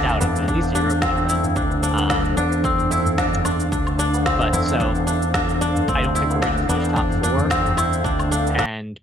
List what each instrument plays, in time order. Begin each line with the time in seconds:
Already playing: fretless electric bass D2, kora C4 D4 E4, ambient pad D4 A4 C5 F5
0.09 cabasa
0.21 fretless electric bass E2, kora D4, tabla na, tabla tin, tabla ge, cabasa
0.36 tabla tin, cabasa
0.48 kora D4, kick, cabasa
0.63 tabla na, cabasa
0.75 kora D4, cabasa
0.90 cabasa
1.02 kora C4, kick, snare, cabasa
1.17 cabasa
1.29 kora E4, cabasa
1.43 tabla tin, tabla ge, cabasa
1.56 kora D4, kick, cabasa
1.70 tabla na, cabasa
1.83 kora D4, cabasa
1.98 tabla na, tabla tin, cabasa
2.10 kora D4, kick, snare, cabasa
2.25 cabasa
2.37 fretless electric bass E2, kora D4, tabla na, tabla tin, cabasa
2.52 tabla tin, cabasa
2.64 kora C4, kick, cabasa
2.78 tabla ge, cabasa
2.91 kora E4, cabasa
3.06 tabla ge, cabasa
3.18 kora D4, kick, snare, cabasa
3.33 tabla ge, cabasa
3.45 kora D4, cabasa, low woodblock
3.60 cabasa
3.72 fretless electric bass D2, kora D4, kick, cabasa
3.87 tabla na, cabasa, low woodblock
3.99 kora D4, cabasa
4.13 tabla na, tabla tin, cabasa
4.26 kora C4, kick, snare, cabasa
4.41 cabasa
4.53 fretless electric bass E2, kora E4, tabla na, tabla tin, tabla ge, cabasa
4.68 tabla tin, cabasa
4.80 kora D4, kick, cabasa
4.95 tabla na, cabasa
5.07 kora D4, cabasa
5.22 cabasa
5.34 kora D4, kick, snare, cabasa
5.49 cabasa
5.61 kora D4, cabasa
5.75 tabla tin, tabla ge, cabasa
5.88 fretless electric bass D2, kora C4, kick, cabasa
6.03 tabla na, cabasa
6.15 kora E4, cabasa
6.30 tabla na, tabla tin, cabasa
6.42 kora D4, kick, snare, cabasa
6.57 cabasa
6.69 fretless electric bass E2, kora D4, tabla na, tabla tin, cabasa
6.83 tabla tin, cabasa
6.96 kora D4, kick, cabasa
7.11 tabla ge, cabasa
7.23 kora D4, cabasa
7.37 tabla ge, cabasa
7.50 kora C4, kick, snare, cabasa
7.65 tabla ge, cabasa
7.77 kora E4, cabasa, low woodblock
7.93 cabasa
8.04 fretless electric bass D2, kora D4, kick, cabasa
8.20 tabla na, cabasa, low woodblock
8.31 kora D4, cabasa
8.46 tabla na, tabla tin, cabasa
8.58 kora D4, kick, snare, cabasa